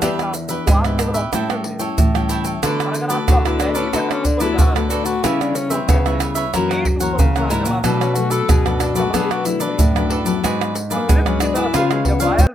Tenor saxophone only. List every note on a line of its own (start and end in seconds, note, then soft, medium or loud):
0.02 0.22 G3 medium
3.29 3.47 F#4 medium
3.45 3.61 E4 medium
3.59 3.76 D4 medium
3.75 3.96 C#4 medium
3.94 4.12 B3 medium
4.11 4.27 C#4 medium
4.25 4.42 D4 medium
4.41 4.60 E4 medium
4.58 4.77 F#4 medium
4.75 4.91 A3 medium
4.89 5.06 D4 medium
5.05 5.25 F#4 medium
5.24 5.43 E4 medium
5.41 5.57 D4 medium
5.55 5.73 C#4 medium
5.71 5.88 C4 medium
5.89 6.09 B3 medium
8.01 8.16 C#4 medium
8.15 8.32 F#4 medium
8.31 8.51 A4 medium
8.50 8.68 G#4 medium
8.67 8.81 B3 medium
8.79 8.97 D4 medium
8.96 9.16 F#4 medium
9.14 9.33 G#4 loud
9.31 9.47 F#4 medium
9.46 9.63 E4 medium
9.61 10.27 D4 medium
10.91 11.11 A#3 medium
11.10 11.28 B3 medium
11.27 11.42 C#4 medium
11.40 11.58 D4 medium
11.56 11.77 E4 medium
11.75 11.94 F4 medium
11.92 12.07 G#3 medium
12.05 12.22 B3 medium
12.21 12.41 D4 medium
12.39 12.47 C#4 medium